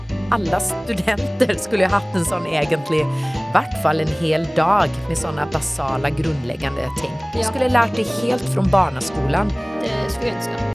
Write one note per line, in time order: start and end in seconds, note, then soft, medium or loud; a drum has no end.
0.09 0.45 G1 loud
0.09 0.35 E3 medium
0.09 0.67 F#3 medium
0.09 0.67 G3 soft
0.09 0.35 G3 medium
0.09 0.67 D4 medium
0.09 0.36 D4 medium
0.09 0.36 F#4 medium
0.09 kick soft
0.09 ride medium
0.45 0.81 B1 medium
0.45 0.71 E3 medium
0.45 0.71 G3 medium
0.45 0.72 D4 medium
0.45 0.72 F#4 medium
0.45 0.70 F#4 medium
0.45 0.69 B4 medium
0.45 0.70 D5 medium
0.45 0.70 F#5 medium
0.45 kick soft
0.45 snare medium
0.45 hi-hat pedal medium
0.45 ride medium
0.69 0.78 E4 medium
0.69 0.78 G4 medium
0.69 0.78 B4 medium
0.69 0.77 E5 loud
0.69 ride medium
0.81 1.17 D2 medium
0.81 1.07 E3 medium
0.81 1.08 G3 medium
0.81 1.08 D4 medium
0.81 1.08 F#4 medium
0.81 kick soft
1.17 1.53 G2 loud
1.17 1.43 E3 medium
1.17 1.43 G3 medium
1.17 1.43 D4 medium
1.17 1.44 F#4 medium
1.17 kick soft
1.17 snare medium
1.17 hi-hat pedal medium
1.17 ride medium
1.41 ride medium
1.53 1.89 F2 loud
1.53 1.79 F3 medium
1.53 1.82 G3 medium
1.53 1.82 G#3 soft
1.53 1.80 C4 medium
1.53 1.80 D#4 medium
1.53 1.83 D#4 medium
1.53 1.81 G#4 medium
1.53 kick soft
1.53 ride medium
1.78 1.90 G5 medium
1.89 2.25 G#2 loud
1.89 2.15 F3 medium
1.89 2.16 C4 medium
1.89 2.16 D#4 medium
1.89 2.16 G#4 medium
1.89 kick soft
1.89 snare medium
1.89 hi-hat pedal medium
1.89 ride medium
1.94 2.15 G#5 medium
2.14 2.26 B5 medium
2.25 2.48 A#2 medium
2.25 2.51 A#2 medium
2.25 2.83 G#3 medium
2.25 2.52 G#3 medium
2.25 2.83 C4 soft
2.25 2.52 C4 medium
2.25 2.84 D4 medium
2.25 2.50 C6 loud
2.25 kick soft
2.25 ride medium
2.29 2.53 D4 medium
2.49 2.63 F5 medium
2.49 muted upright bass stroke soft
2.62 2.88 A#2 medium
2.62 2.97 D3 medium
2.62 2.89 G#3 medium
2.62 2.89 C4 medium
2.62 2.89 D4 medium
2.62 2.87 G#5 medium
2.62 kick soft
2.62 snare medium
2.62 hi-hat pedal medium
2.62 ride medium
2.85 2.99 C6 loud
2.85 ride medium
2.97 3.33 C3 medium
2.97 3.25 C3 medium
2.97 3.26 E3 medium
2.97 3.27 A3 soft
2.97 3.27 D4 medium
2.97 kick soft
2.97 ride medium
3.02 3.25 E3 medium
3.02 3.25 A3 medium
3.02 3.26 D4 medium
3.02 3.24 B5 medium
3.23 3.35 G5 medium
3.34 3.70 A2 loud
3.34 3.61 C3 medium
3.34 3.61 E3 medium
3.34 3.61 A3 medium
3.34 3.59 A5 medium
3.34 kick soft
3.34 snare medium
3.34 hi-hat pedal medium
3.34 ride medium
3.38 3.62 D4 medium
3.60 3.72 F#5 medium
3.71 4.06 G2 medium
3.71 3.97 C3 soft
3.71 3.98 E3 medium
3.71 3.96 E5 medium
3.71 kick soft
3.71 ride medium
3.75 3.98 A3 medium
3.75 3.98 D4 medium
3.96 4.07 E3 soft
3.96 4.07 A3 soft
3.96 4.07 D4 soft
3.96 4.08 G4 medium
4.07 4.42 E2 loud
4.07 4.33 C3 medium
4.07 4.33 E3 medium
4.07 4.33 A3 medium
4.07 4.34 D4 medium
4.07 4.32 C5 medium
4.07 kick soft
4.07 snare medium
4.07 hi-hat pedal medium
4.07 ride medium
4.33 4.44 E5 loud
4.43 4.78 C#2 loud
4.43 4.69 C#3 medium
4.43 5.01 E3 medium
4.43 4.69 E3 medium
4.43 5.01 B3 soft
4.43 4.70 B3 medium
4.43 5.02 D#4 medium
4.43 4.70 D#4 medium
4.43 kick soft
4.43 ride medium
4.47 4.57 D#5 medium
4.59 4.69 E5 medium
4.72 4.82 D#5 medium
4.79 5.15 B1 loud
4.79 5.05 C#3 medium
4.79 5.05 E3 medium
4.79 5.05 B3 medium
4.79 5.06 D#4 medium
4.79 5.04 C#5 medium
4.79 kick soft
4.79 snare medium
4.79 hi-hat pedal medium
4.79 ride medium
5.05 5.17 B4 medium
5.16 5.51 F#1 medium
5.16 5.41 F#3 medium
5.16 5.44 G3 medium
5.16 5.41 A#3 medium
5.16 5.44 A#3 medium
5.16 5.42 E4 medium
5.16 5.45 E4 medium
5.16 5.42 G4 medium
5.16 5.41 A#4 medium
5.16 kick soft
5.16 ride medium
5.40 5.47 G4 medium
5.52 5.87 A#1 loud
5.52 5.77 F#3 medium
5.52 5.78 A#3 medium
5.52 5.78 E4 medium
5.52 5.78 G4 medium
5.52 kick soft
5.52 snare medium
5.52 hi-hat pedal medium
5.52 ride medium
5.76 ride medium
5.88 6.23 B1 loud
5.88 6.14 B2 medium
5.88 6.14 D#3 medium
5.88 6.16 G#3 medium
5.88 6.14 G#3 medium
5.88 6.16 C#4 medium
5.88 6.15 C#4 medium
5.88 6.17 D#4 medium
5.88 kick soft
5.88 ride medium
6.24 6.59 D#2 loud
6.24 6.50 B2 medium
6.24 6.50 D#3 medium
6.24 6.50 G#3 medium
6.24 6.50 C#4 medium
6.24 kick soft
6.24 snare medium
6.24 hi-hat pedal medium
6.24 ride medium
6.60 6.95 C#2 loud
6.60 6.86 B2 medium
6.60 6.86 D#3 medium
6.60 6.86 G#3 medium
6.60 6.87 C#4 medium
6.60 6.85 C#6 loud
6.60 kick soft
6.60 ride medium
6.87 6.98 B5 medium
6.96 7.32 D#2 loud
6.96 7.22 B2 medium
6.96 7.23 D#3 medium
6.96 7.23 G#3 medium
6.96 7.23 C#4 medium
6.96 kick soft
6.96 snare medium
6.96 hi-hat pedal medium
6.96 ride medium
7.01 7.22 A#5 medium
7.20 7.34 G#5 loud
7.20 ride medium
7.33 7.68 F2 loud
7.33 7.58 F3 medium
7.33 7.90 G3 medium
7.33 7.58 A3 medium
7.33 7.91 A3 soft
7.33 7.59 D#4 medium
7.33 7.91 D#4 medium
7.33 7.59 G4 medium
7.33 kick soft
7.33 ride medium
7.38 7.58 A5 medium
7.57 7.69 G5 medium
7.69 8.04 G2 loud
7.69 7.94 F3 medium
7.69 7.95 A3 medium
7.69 7.94 D#4 medium
7.69 7.95 G4 medium
7.69 7.94 D#5 medium
7.69 hi-hat pedal medium
7.81 snare medium
7.93 8.06 C#5 medium
7.93 snare medium
8.05 8.40 A#2 medium
8.05 8.31 A#2 medium
8.05 8.33 G3 medium
8.05 8.31 G#3 medium
8.05 8.34 G#3 medium
8.05 8.34 C4 medium
8.05 8.32 D4 medium
8.05 8.34 D4 medium
8.05 8.32 G4 medium
8.05 snare medium
8.10 8.31 D5 medium
8.18 snare medium
8.29 8.38 G4 medium
8.29 snare loud
8.41 8.66 A#2 medium
8.41 8.77 C3 loud
8.41 8.67 G#3 medium
8.41 8.67 D4 medium
8.41 8.68 G4 medium
8.41 snare medium
8.41 hi-hat pedal medium
8.64 kick medium
8.64 crash loud
8.77 9.12 D#2 medium
8.77 9.03 D#3 medium
8.77 9.04 A#3 medium
8.77 9.04 D4 medium
8.77 9.04 G4 medium
8.77 kick soft
9.01 9.48 G3 medium
9.01 9.47 A#3 medium
9.01 9.48 A#3 medium
9.01 9.48 D#4 medium
9.01 9.48 G4 medium
9.01 9.48 D5 medium
9.01 snare loud
9.01 ride medium
9.13 9.49 C2 loud
9.13 9.39 D#3 medium
9.13 9.40 A#3 medium
9.13 9.40 D4 medium
9.13 9.40 G4 medium
9.13 hi-hat pedal medium
9.36 ride medium
9.49 9.85 D2 medium
9.49 9.76 D#3 medium
9.49 9.85 G3 medium
9.49 9.76 A#3 medium
9.49 9.85 A#3 medium
9.49 9.76 D4 medium
9.49 9.85 D#4 medium
9.49 9.77 G4 medium
9.49 kick soft
9.49 ride medium
9.54 9.86 A#3 medium
9.54 9.86 G4 medium
9.54 9.86 D5 medium
9.54 9.86 D#5 loud
9.74 9.82 D#3 loud
9.74 9.82 A#3 loud
9.74 9.82 D4 medium
9.74 9.82 G4 loud
9.86 10.08 C2 medium
9.86 10.10 D3 loud
9.86 10.12 D#3 medium
9.86 10.10 G3 loud
9.86 10.10 A#3 loud
9.86 10.12 A#3 medium
9.86 10.13 D4 medium
9.86 10.11 G4 loud
9.86 10.11 D5 medium
9.86 10.11 D#5 loud
9.86 10.11 A#5 loud
9.86 kick soft
9.86 snare soft
9.86 hi-hat pedal medium
9.86 ride medium
9.90 10.13 G4 medium
10.09 10.73 C#3 medium
10.09 10.73 F3 medium
10.09 10.73 A#3 medium
10.09 10.73 G#4 loud
10.09 10.73 C#5 loud
10.09 10.73 F5 loud
10.09 10.73 A#5 loud
10.09 kick medium
10.09 ride medium
10.21 10.57 A#1 medium
10.21 10.48 A#2 medium
10.21 kick soft
10.21 ride medium
10.26 10.49 G#3 medium
10.26 10.49 C#4 medium
10.26 10.50 F4 medium
10.58 10.73 G#1 loud
10.58 10.73 A#2 medium
10.58 10.73 G#3 medium
10.58 10.73 C#4 medium
10.58 kick soft
10.58 hi-hat pedal medium
10.58 ride medium
10.62 10.73 F4 medium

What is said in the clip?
Alla studenter skulle ha hatt en sånn egentlig, i hvert fall en hel dag med sånne basala, grunnleggende ting. Ja. skulle lært det helt fra barneskolen. Det skulle jeg ønske.